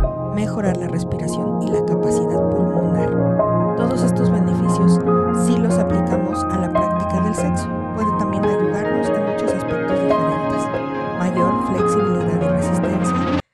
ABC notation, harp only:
X:1
M:4/4
L:1/8
Q:1/4=143
K:Ab
V:1 name="Harp"
c' a A F C2 c'2 | a d B A D2 a2 | c' a A F C2 c'2 | e' f A F E2 e'2 |
c' a A F C2 c'2 | a d B A D2 a2 | c' a A F C2 c'2 | e' f A F E2 e'2 |]